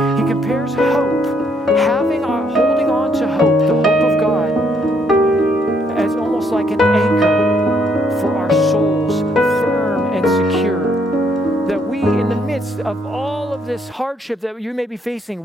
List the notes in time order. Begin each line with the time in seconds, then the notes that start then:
Already playing: C#3 G#4
0.20 E4
0.50 B3
0.78 C#4 B4
1.10 D#4
1.40 C#4
1.68 G#3 C#5
2.00 E4
2.28 B3
2.55 C#4 D#5
2.86 D#4
3.13 C#4
3.39 D#3 C#5
3.70 A#3
3.84 D#5
3.99 D#4
4.27 A#3
4.56 B3
4.82 D#4
5.09 A#3 G4
5.38 D#4
5.68 A#3
5.96 D#4
6.25 E4
6.53 D#4
6.79 G#2 B4
7.10 D#4
7.22 D#5
7.38 G#3
7.66 B3
7.95 C#4
8.24 B3
8.49 D#3 C#5
8.79 D#4
9.08 G#3
9.36 B3 B4
9.67 C#4
9.96 B3
10.23 F#2 A#4
10.54 F#4
10.84 A#3
11.13 C#4
11.44 D#4
11.76 C#4
12.02 G#2 B3 D#4 G#4